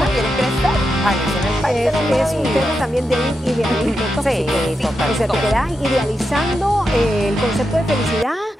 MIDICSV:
0, 0, Header, 1, 4, 480
1, 0, Start_track
1, 0, Key_signature, -3, "minor"
1, 0, Tempo, 339943
1, 97, Time_signature, 4, 2, 24, 8
1, 11617, End_track
2, 0, Start_track
2, 0, Title_t, "Distorted electric guitar"
2, 0, Program_c, 0, 30
2, 97, Note_on_c, 0, 48, 103
2, 105, Note_on_c, 0, 55, 93
2, 118, Note_on_c, 0, 60, 96
2, 327, Note_off_c, 0, 60, 0
2, 333, Note_off_c, 0, 55, 0
2, 344, Note_off_c, 0, 48, 0
2, 344, Note_on_c, 0, 60, 90
2, 349, Note_on_c, 0, 55, 82
2, 361, Note_on_c, 0, 48, 71
2, 551, Note_off_c, 0, 48, 0
2, 558, Note_off_c, 0, 55, 0
2, 563, Note_off_c, 0, 60, 0
2, 568, Note_on_c, 0, 48, 103
2, 575, Note_on_c, 0, 55, 112
2, 580, Note_on_c, 0, 60, 119
2, 797, Note_off_c, 0, 60, 0
2, 810, Note_off_c, 0, 55, 0
2, 814, Note_on_c, 0, 60, 113
2, 821, Note_off_c, 0, 48, 0
2, 827, Note_on_c, 0, 55, 89
2, 838, Note_on_c, 0, 48, 79
2, 1042, Note_off_c, 0, 48, 0
2, 1045, Note_off_c, 0, 55, 0
2, 1050, Note_off_c, 0, 60, 0
2, 1059, Note_on_c, 0, 48, 91
2, 1062, Note_on_c, 0, 55, 91
2, 1066, Note_on_c, 0, 60, 109
2, 1289, Note_off_c, 0, 60, 0
2, 1291, Note_off_c, 0, 55, 0
2, 1303, Note_off_c, 0, 48, 0
2, 1306, Note_on_c, 0, 60, 103
2, 1308, Note_on_c, 0, 55, 91
2, 1320, Note_on_c, 0, 48, 88
2, 1530, Note_off_c, 0, 48, 0
2, 1533, Note_off_c, 0, 55, 0
2, 1533, Note_off_c, 0, 60, 0
2, 1547, Note_on_c, 0, 48, 96
2, 1550, Note_on_c, 0, 55, 104
2, 1550, Note_on_c, 0, 60, 119
2, 1764, Note_off_c, 0, 60, 0
2, 1766, Note_off_c, 0, 55, 0
2, 1772, Note_off_c, 0, 48, 0
2, 1781, Note_on_c, 0, 60, 101
2, 1783, Note_on_c, 0, 55, 98
2, 1789, Note_on_c, 0, 48, 89
2, 2006, Note_off_c, 0, 60, 0
2, 2007, Note_off_c, 0, 55, 0
2, 2010, Note_off_c, 0, 48, 0
2, 2018, Note_on_c, 0, 44, 78
2, 2029, Note_on_c, 0, 51, 84
2, 2029, Note_on_c, 0, 56, 89
2, 2212, Note_off_c, 0, 44, 0
2, 2217, Note_off_c, 0, 51, 0
2, 2217, Note_off_c, 0, 56, 0
2, 2738, Note_on_c, 0, 44, 89
2, 2745, Note_on_c, 0, 51, 96
2, 2745, Note_on_c, 0, 56, 99
2, 2932, Note_off_c, 0, 44, 0
2, 2936, Note_off_c, 0, 51, 0
2, 2936, Note_off_c, 0, 56, 0
2, 3453, Note_on_c, 0, 44, 96
2, 3467, Note_on_c, 0, 51, 94
2, 3467, Note_on_c, 0, 56, 95
2, 3651, Note_off_c, 0, 44, 0
2, 3657, Note_off_c, 0, 56, 0
2, 3658, Note_off_c, 0, 51, 0
2, 3691, Note_on_c, 0, 51, 97
2, 3698, Note_on_c, 0, 58, 101
2, 3700, Note_on_c, 0, 63, 108
2, 3889, Note_off_c, 0, 51, 0
2, 3893, Note_off_c, 0, 58, 0
2, 3894, Note_off_c, 0, 63, 0
2, 4402, Note_on_c, 0, 51, 100
2, 4415, Note_on_c, 0, 58, 99
2, 4417, Note_on_c, 0, 63, 101
2, 4606, Note_off_c, 0, 51, 0
2, 4612, Note_off_c, 0, 58, 0
2, 4613, Note_off_c, 0, 63, 0
2, 5144, Note_on_c, 0, 51, 90
2, 5150, Note_on_c, 0, 58, 100
2, 5159, Note_on_c, 0, 63, 113
2, 5337, Note_off_c, 0, 51, 0
2, 5340, Note_off_c, 0, 58, 0
2, 5344, Note_off_c, 0, 63, 0
2, 5619, Note_on_c, 0, 48, 95
2, 5621, Note_on_c, 0, 60, 95
2, 5629, Note_on_c, 0, 55, 102
2, 5815, Note_off_c, 0, 48, 0
2, 5816, Note_off_c, 0, 60, 0
2, 5820, Note_off_c, 0, 55, 0
2, 6322, Note_on_c, 0, 48, 93
2, 6335, Note_on_c, 0, 55, 105
2, 6336, Note_on_c, 0, 60, 98
2, 6526, Note_off_c, 0, 48, 0
2, 6533, Note_off_c, 0, 55, 0
2, 6533, Note_off_c, 0, 60, 0
2, 7044, Note_on_c, 0, 48, 105
2, 7046, Note_on_c, 0, 55, 97
2, 7051, Note_on_c, 0, 60, 106
2, 7247, Note_off_c, 0, 48, 0
2, 7248, Note_off_c, 0, 55, 0
2, 7250, Note_off_c, 0, 60, 0
2, 7529, Note_on_c, 0, 48, 99
2, 7533, Note_on_c, 0, 55, 92
2, 7545, Note_on_c, 0, 60, 108
2, 7729, Note_off_c, 0, 48, 0
2, 7732, Note_off_c, 0, 55, 0
2, 7737, Note_off_c, 0, 60, 0
2, 8260, Note_on_c, 0, 48, 92
2, 8268, Note_on_c, 0, 55, 100
2, 8278, Note_on_c, 0, 60, 102
2, 8454, Note_off_c, 0, 48, 0
2, 8458, Note_off_c, 0, 55, 0
2, 8463, Note_off_c, 0, 60, 0
2, 8987, Note_on_c, 0, 48, 93
2, 8995, Note_on_c, 0, 55, 95
2, 9002, Note_on_c, 0, 60, 108
2, 9177, Note_off_c, 0, 48, 0
2, 9182, Note_off_c, 0, 55, 0
2, 9185, Note_off_c, 0, 60, 0
2, 9714, Note_on_c, 0, 44, 101
2, 9726, Note_on_c, 0, 51, 100
2, 9728, Note_on_c, 0, 56, 97
2, 9900, Note_off_c, 0, 44, 0
2, 9906, Note_off_c, 0, 51, 0
2, 9907, Note_off_c, 0, 56, 0
2, 10421, Note_on_c, 0, 44, 92
2, 10431, Note_on_c, 0, 56, 102
2, 10434, Note_on_c, 0, 51, 95
2, 10613, Note_off_c, 0, 44, 0
2, 10618, Note_off_c, 0, 56, 0
2, 10619, Note_off_c, 0, 51, 0
2, 11131, Note_on_c, 0, 44, 104
2, 11143, Note_on_c, 0, 51, 92
2, 11145, Note_on_c, 0, 56, 109
2, 11327, Note_off_c, 0, 44, 0
2, 11333, Note_off_c, 0, 51, 0
2, 11334, Note_off_c, 0, 56, 0
2, 11375, Note_on_c, 0, 51, 106
2, 11391, Note_on_c, 0, 63, 105
2, 11392, Note_on_c, 0, 58, 100
2, 11569, Note_off_c, 0, 51, 0
2, 11577, Note_off_c, 0, 58, 0
2, 11577, Note_off_c, 0, 63, 0
2, 11617, End_track
3, 0, Start_track
3, 0, Title_t, "Picked electric bass"
3, 0, Program_c, 1, 34
3, 92, Note_on_c, 1, 36, 107
3, 472, Note_off_c, 1, 36, 0
3, 576, Note_on_c, 1, 48, 92
3, 766, Note_off_c, 1, 48, 0
3, 810, Note_on_c, 1, 36, 106
3, 1002, Note_off_c, 1, 36, 0
3, 1051, Note_on_c, 1, 41, 91
3, 1432, Note_off_c, 1, 41, 0
3, 1543, Note_on_c, 1, 36, 91
3, 1731, Note_off_c, 1, 36, 0
3, 1780, Note_on_c, 1, 31, 85
3, 1969, Note_off_c, 1, 31, 0
3, 2012, Note_on_c, 1, 32, 85
3, 2240, Note_off_c, 1, 32, 0
3, 2257, Note_on_c, 1, 32, 77
3, 2483, Note_off_c, 1, 32, 0
3, 2490, Note_on_c, 1, 32, 78
3, 2720, Note_off_c, 1, 32, 0
3, 2743, Note_on_c, 1, 32, 87
3, 2967, Note_off_c, 1, 32, 0
3, 2989, Note_on_c, 1, 32, 78
3, 3211, Note_off_c, 1, 32, 0
3, 3223, Note_on_c, 1, 32, 77
3, 3447, Note_off_c, 1, 32, 0
3, 3461, Note_on_c, 1, 38, 72
3, 3701, Note_off_c, 1, 38, 0
3, 3701, Note_on_c, 1, 39, 79
3, 3927, Note_off_c, 1, 39, 0
3, 3937, Note_on_c, 1, 39, 97
3, 4165, Note_off_c, 1, 39, 0
3, 4189, Note_on_c, 1, 39, 83
3, 4411, Note_off_c, 1, 39, 0
3, 4418, Note_on_c, 1, 39, 82
3, 4646, Note_off_c, 1, 39, 0
3, 4661, Note_on_c, 1, 39, 93
3, 4888, Note_off_c, 1, 39, 0
3, 4904, Note_on_c, 1, 39, 85
3, 5129, Note_off_c, 1, 39, 0
3, 5139, Note_on_c, 1, 39, 88
3, 5366, Note_off_c, 1, 39, 0
3, 5376, Note_on_c, 1, 35, 78
3, 5605, Note_off_c, 1, 35, 0
3, 5618, Note_on_c, 1, 36, 92
3, 5841, Note_off_c, 1, 36, 0
3, 5850, Note_on_c, 1, 36, 96
3, 6082, Note_off_c, 1, 36, 0
3, 6091, Note_on_c, 1, 36, 92
3, 6317, Note_off_c, 1, 36, 0
3, 6326, Note_on_c, 1, 36, 89
3, 6560, Note_off_c, 1, 36, 0
3, 6573, Note_on_c, 1, 36, 96
3, 6799, Note_off_c, 1, 36, 0
3, 6808, Note_on_c, 1, 36, 92
3, 7041, Note_off_c, 1, 36, 0
3, 7048, Note_on_c, 1, 36, 82
3, 7280, Note_off_c, 1, 36, 0
3, 7286, Note_on_c, 1, 36, 82
3, 7520, Note_off_c, 1, 36, 0
3, 7529, Note_on_c, 1, 36, 81
3, 7761, Note_off_c, 1, 36, 0
3, 7780, Note_on_c, 1, 36, 100
3, 8001, Note_off_c, 1, 36, 0
3, 8010, Note_on_c, 1, 36, 81
3, 8241, Note_off_c, 1, 36, 0
3, 8262, Note_on_c, 1, 36, 76
3, 8482, Note_off_c, 1, 36, 0
3, 8490, Note_on_c, 1, 36, 83
3, 8721, Note_off_c, 1, 36, 0
3, 8736, Note_on_c, 1, 36, 93
3, 8964, Note_off_c, 1, 36, 0
3, 8972, Note_on_c, 1, 36, 86
3, 9201, Note_off_c, 1, 36, 0
3, 9213, Note_on_c, 1, 36, 84
3, 9442, Note_off_c, 1, 36, 0
3, 9455, Note_on_c, 1, 31, 81
3, 9683, Note_off_c, 1, 31, 0
3, 9697, Note_on_c, 1, 32, 92
3, 9924, Note_off_c, 1, 32, 0
3, 9942, Note_on_c, 1, 32, 85
3, 10166, Note_off_c, 1, 32, 0
3, 10180, Note_on_c, 1, 32, 84
3, 10405, Note_off_c, 1, 32, 0
3, 10413, Note_on_c, 1, 32, 83
3, 10641, Note_off_c, 1, 32, 0
3, 10649, Note_on_c, 1, 32, 83
3, 10878, Note_off_c, 1, 32, 0
3, 10892, Note_on_c, 1, 32, 85
3, 11120, Note_off_c, 1, 32, 0
3, 11126, Note_on_c, 1, 32, 75
3, 11349, Note_off_c, 1, 32, 0
3, 11358, Note_on_c, 1, 39, 79
3, 11592, Note_off_c, 1, 39, 0
3, 11617, End_track
4, 0, Start_track
4, 0, Title_t, "Drums"
4, 89, Note_on_c, 9, 46, 66
4, 93, Note_on_c, 9, 36, 106
4, 230, Note_off_c, 9, 46, 0
4, 234, Note_off_c, 9, 36, 0
4, 571, Note_on_c, 9, 46, 61
4, 588, Note_on_c, 9, 38, 113
4, 712, Note_off_c, 9, 46, 0
4, 729, Note_off_c, 9, 38, 0
4, 813, Note_on_c, 9, 36, 89
4, 954, Note_off_c, 9, 36, 0
4, 1049, Note_on_c, 9, 46, 68
4, 1053, Note_on_c, 9, 36, 100
4, 1190, Note_off_c, 9, 46, 0
4, 1194, Note_off_c, 9, 36, 0
4, 1553, Note_on_c, 9, 38, 62
4, 1694, Note_off_c, 9, 38, 0
4, 1794, Note_on_c, 9, 38, 90
4, 1935, Note_off_c, 9, 38, 0
4, 2009, Note_on_c, 9, 49, 114
4, 2013, Note_on_c, 9, 36, 96
4, 2150, Note_off_c, 9, 49, 0
4, 2154, Note_off_c, 9, 36, 0
4, 2259, Note_on_c, 9, 46, 59
4, 2400, Note_off_c, 9, 46, 0
4, 2501, Note_on_c, 9, 46, 62
4, 2642, Note_off_c, 9, 46, 0
4, 2742, Note_on_c, 9, 46, 54
4, 2883, Note_off_c, 9, 46, 0
4, 2982, Note_on_c, 9, 46, 74
4, 2999, Note_on_c, 9, 38, 108
4, 3123, Note_off_c, 9, 46, 0
4, 3140, Note_off_c, 9, 38, 0
4, 3216, Note_on_c, 9, 46, 54
4, 3357, Note_off_c, 9, 46, 0
4, 3455, Note_on_c, 9, 46, 85
4, 3597, Note_off_c, 9, 46, 0
4, 3694, Note_on_c, 9, 46, 55
4, 3835, Note_off_c, 9, 46, 0
4, 3941, Note_on_c, 9, 46, 78
4, 4082, Note_off_c, 9, 46, 0
4, 4189, Note_on_c, 9, 46, 63
4, 4330, Note_off_c, 9, 46, 0
4, 4410, Note_on_c, 9, 46, 78
4, 4551, Note_off_c, 9, 46, 0
4, 4659, Note_on_c, 9, 46, 56
4, 4800, Note_off_c, 9, 46, 0
4, 4881, Note_on_c, 9, 46, 70
4, 4898, Note_on_c, 9, 38, 93
4, 5022, Note_off_c, 9, 46, 0
4, 5039, Note_off_c, 9, 38, 0
4, 5131, Note_on_c, 9, 46, 57
4, 5272, Note_off_c, 9, 46, 0
4, 5377, Note_on_c, 9, 46, 81
4, 5518, Note_off_c, 9, 46, 0
4, 5615, Note_on_c, 9, 46, 54
4, 5756, Note_off_c, 9, 46, 0
4, 5849, Note_on_c, 9, 46, 76
4, 5990, Note_off_c, 9, 46, 0
4, 6095, Note_on_c, 9, 46, 58
4, 6237, Note_off_c, 9, 46, 0
4, 6338, Note_on_c, 9, 46, 76
4, 6480, Note_off_c, 9, 46, 0
4, 6573, Note_on_c, 9, 46, 49
4, 6715, Note_off_c, 9, 46, 0
4, 6809, Note_on_c, 9, 46, 70
4, 6826, Note_on_c, 9, 38, 109
4, 6950, Note_off_c, 9, 46, 0
4, 6967, Note_off_c, 9, 38, 0
4, 7062, Note_on_c, 9, 46, 52
4, 7203, Note_off_c, 9, 46, 0
4, 7298, Note_on_c, 9, 46, 72
4, 7439, Note_off_c, 9, 46, 0
4, 7543, Note_on_c, 9, 46, 57
4, 7684, Note_off_c, 9, 46, 0
4, 7779, Note_on_c, 9, 36, 98
4, 7782, Note_on_c, 9, 46, 67
4, 7920, Note_off_c, 9, 36, 0
4, 7923, Note_off_c, 9, 46, 0
4, 8034, Note_on_c, 9, 46, 61
4, 8175, Note_off_c, 9, 46, 0
4, 8273, Note_on_c, 9, 46, 75
4, 8414, Note_off_c, 9, 46, 0
4, 8500, Note_on_c, 9, 46, 65
4, 8641, Note_off_c, 9, 46, 0
4, 8741, Note_on_c, 9, 46, 83
4, 8758, Note_on_c, 9, 38, 109
4, 8882, Note_off_c, 9, 46, 0
4, 8899, Note_off_c, 9, 38, 0
4, 8980, Note_on_c, 9, 46, 59
4, 9122, Note_off_c, 9, 46, 0
4, 9217, Note_on_c, 9, 46, 77
4, 9358, Note_off_c, 9, 46, 0
4, 9462, Note_on_c, 9, 46, 52
4, 9603, Note_off_c, 9, 46, 0
4, 9697, Note_on_c, 9, 36, 98
4, 9704, Note_on_c, 9, 57, 84
4, 9838, Note_off_c, 9, 36, 0
4, 9845, Note_off_c, 9, 57, 0
4, 9936, Note_on_c, 9, 46, 60
4, 10077, Note_off_c, 9, 46, 0
4, 10174, Note_on_c, 9, 46, 69
4, 10316, Note_off_c, 9, 46, 0
4, 10412, Note_on_c, 9, 46, 57
4, 10553, Note_off_c, 9, 46, 0
4, 10652, Note_on_c, 9, 46, 63
4, 10669, Note_on_c, 9, 38, 111
4, 10793, Note_off_c, 9, 46, 0
4, 10810, Note_off_c, 9, 38, 0
4, 10885, Note_on_c, 9, 46, 50
4, 11026, Note_off_c, 9, 46, 0
4, 11130, Note_on_c, 9, 46, 77
4, 11271, Note_off_c, 9, 46, 0
4, 11373, Note_on_c, 9, 46, 54
4, 11514, Note_off_c, 9, 46, 0
4, 11617, End_track
0, 0, End_of_file